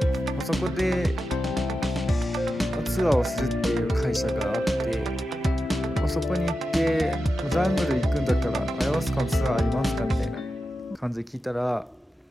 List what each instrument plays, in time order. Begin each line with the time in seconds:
Already playing: string machine E4, soft synth lead C5
0.01 fretless electric bass C2, string machine C3 E3 G3 G4, tine electric piano G3 C4 E4 C5, kick, closed hi-hat
0.15 muted clean electric guitar stroke, closed hi-hat
0.27 clean electric guitar D4, closed hi-hat
0.40 clean electric guitar C4, closed hi-hat
0.53 fretless electric bass C2, snare, closed hi-hat, tambourine
0.66 clean electric guitar A3, closed hi-hat
0.79 fretless electric bass C2, muted clean electric guitar stroke, closed hi-hat
0.92 clean electric guitar G3, closed hi-hat
1.05 muted clean electric guitar stroke, kick, snare, closed hi-hat
1.18 clean electric guitar A3, snare, closed hi-hat
1.30 fretless electric bass C2, tine electric piano G3 C4 E4 C5 A5, clean electric guitar G3, closed hi-hat
1.44 tine electric piano G5, snare, closed hi-hat
1.57 fretless electric bass C2, tine electric piano E5, muted clean electric guitar stroke, snare, closed hi-hat
1.70 clean electric guitar A3, closed hi-hat
1.82 fretless electric bass C2, clean electric guitar G3, snare, open hi-hat
1.96 snare, closed hi-hat
2.08 fretless electric bass A#1, string machine A#2 D3 F3 D4 F4, tine electric piano A#3 D4 F4 D5, kick, crash
2.22 muted clean electric guitar stroke, closed hi-hat
2.34 clean electric guitar D4, soft synth lead C5, closed hi-hat
2.47 clean electric guitar C4, closed hi-hat
2.60 fretless electric bass A#1, soft synth lead D5, snare, closed hi-hat, tambourine
2.73 clean electric guitar A#3, closed hi-hat
2.86 fretless electric bass A#1, muted clean electric guitar stroke, closed hi-hat
2.99 clean electric guitar A3, closed hi-hat
3.12 soft synth lead E5, muted clean electric guitar stroke, kick, closed hi-hat
3.25 clean electric guitar G3, closed hi-hat
3.37 fretless electric bass A#1, clean electric guitar A3, tine electric piano A#3 D4 F4 D5, soft synth lead D5, closed hi-hat
3.51 closed hi-hat
3.64 fretless electric bass A#1, soft synth lead A#4, muted clean electric guitar stroke, snare, closed hi-hat, tambourine
3.77 clean electric guitar A#3, closed hi-hat
3.89 fretless electric bass C2, string machine C3 E3 G3 E4 G4, clean electric guitar G3, tine electric piano C4 E4 G4 E5, soft synth lead A4, kick, closed hi-hat
4.03 closed hi-hat
4.15 soft synth lead C5, closed hi-hat
4.29 muted clean electric guitar stroke, closed hi-hat
4.41 clean electric guitar D4, soft synth lead C5, closed hi-hat
4.54 clean electric guitar C4, closed hi-hat
4.67 fretless electric bass C2, snare, closed hi-hat, tambourine
4.80 clean electric guitar A3, closed hi-hat
4.93 fretless electric bass C2, muted clean electric guitar stroke, closed hi-hat
5.06 clean electric guitar G3, closed hi-hat
5.19 muted clean electric guitar stroke, closed hi-hat
5.32 clean electric guitar E3, closed hi-hat
5.44 fretless electric bass C2, clean electric guitar G3, tine electric piano C4 E4 G4 E5, kick, closed hi-hat
5.58 closed hi-hat
5.70 fretless electric bass C2, muted clean electric guitar stroke, snare, closed hi-hat, tambourine
5.84 clean electric guitar A3, closed hi-hat
5.96 fretless electric bass D2, string machine D3 F3 A3 F4 E5, clean electric guitar G3, tine electric piano D4 F4 A4 E5, kick, closed hi-hat
6.09 closed hi-hat
6.22 soft synth lead D5, closed hi-hat
6.35 muted clean electric guitar stroke, closed hi-hat
6.48 clean electric guitar D4, soft synth lead E5, closed hi-hat
6.61 clean electric guitar C4, closed hi-hat
6.74 fretless electric bass D2, snare, closed hi-hat, tambourine
6.87 clean electric guitar A3, closed hi-hat
7.00 fretless electric bass D2, soft synth lead F5, muted clean electric guitar stroke, closed hi-hat
7.13 clean electric guitar G3, closed hi-hat
7.26 soft synth lead D5, muted clean electric guitar stroke, kick, closed hi-hat
7.39 clean electric guitar F3, closed hi-hat
7.51 fretless electric bass D2, clean electric guitar G3, tine electric piano D4 F4 A4 C5, closed hi-hat
7.65 closed hi-hat
7.77 fretless electric bass D2, muted clean electric guitar stroke, snare, closed hi-hat, tambourine
7.91 clean electric guitar A3, closed hi-hat
8.03 fretless electric bass D2, clean electric guitar G3, soft synth lead E5, kick, closed hi-hat
8.16 closed hi-hat
8.29 fretless electric bass C2, string machine C3 E3 G3 G4, tine electric piano C4 E4 G4 E5, kick, closed hi-hat
8.42 muted clean electric guitar stroke, closed hi-hat
8.55 clean electric guitar D4, closed hi-hat
8.68 clean electric guitar C4, closed hi-hat
8.81 fretless electric bass C2, snare, closed hi-hat, tambourine
8.94 clean electric guitar A3, closed hi-hat
9.07 fretless electric bass C2, muted clean electric guitar stroke, closed hi-hat
9.20 clean electric guitar G3, closed hi-hat
9.32 fretless electric bass A1, string machine A3, tine electric piano C4 G4 A4 E5, muted clean electric guitar stroke, kick, closed hi-hat
9.46 clean electric guitar A3, closed hi-hat
9.58 fretless electric bass A1, clean electric guitar G3, tine electric piano C4 G4 A4 G5, kick, closed hi-hat
9.72 closed hi-hat
9.84 fretless electric bass A1, muted clean electric guitar stroke, snare, closed hi-hat, tambourine
9.97 clean electric guitar G3, closed hi-hat
10.10 fretless electric bass A1, clean electric guitar C4, kick, open hi-hat
10.23 closed hi-hat
10.35 tine electric piano A3 C#4 E4 C#5
10.90 soft synth lead G3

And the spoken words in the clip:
まあ、そこで、まあ、ツアーをするっていう会社があって、まあ、そこに行って、まあ、ジャングル行くんだからアヤワスカのツアーありますかみたいな感じで聞いたら、